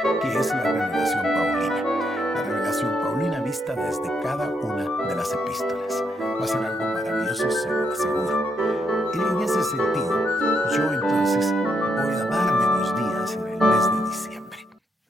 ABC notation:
X:1
M:2/4
L:1/16
Q:1/4=98
K:D
V:1 name="Flute"
a2 a2 a2 a2 | g4 g4 | a4 a2 z2 | a c' b d' c' b c' d' |
e' d' c'2 b c' d' b | c' e' d' f' e' g' f' g' | a' g' f' e' d' e' d' c' | b2 c' e' d' c' d' e' |
c' e' d' f' e' f' g' f' | a2 b2 c' d' f' e' | d'6 z2 | d'2 z6 |]
V:2 name="Oboe"
c e d f e f g f | e2 d B c B A B | A4 z4 | f2 f2 f2 f2 |
e2 e2 e2 e2 | e2 e2 e2 e2 | d2 d2 d2 d2 | A2 A2 A2 A2 |
A2 A2 A2 A2 | B4 A4 | A6 z2 | A2 z6 |]
V:3 name="Clarinet"
G2 G2 D2 D2 | D4 E4 | F4 A2 B2 | F2 F2 F2 F2 |
G2 G2 G2 G2 | E2 E2 E2 E2 | F2 F2 F2 F2 | G2 G2 F2 F2 |
G2 G2 D2 D2 | D4 A,4 | A,6 z2 | A,2 z6 |]
V:4 name="French horn"
A,2 A,2 A,2 A,2 | B,4 B,4 | D4 C2 z2 | D2 D2 D2 D2 |
B,2 B,2 B,2 B,2 | A,2 A,2 A,2 A,2 | A,2 A,2 A,2 A,2 | A,2 A,2 A,2 A,2 |
A,2 A,2 A,2 A,2 | G,4 E,4 | F,4 F,2 A,2 | F,2 z6 |]
V:5 name="Bassoon" clef=bass
E,,2 E,,2 F,,2 F,,2 | G,,8 | A,,6 z2 | D,,4 D,,4 |
G,,4 G,,4 | A,,4 A,,4 | D,,4 D,,4 | E,,4 D,,4 |
E,,4 F,,4 | G,,4 A,,4 | D,6 z2 | D,2 z6 |]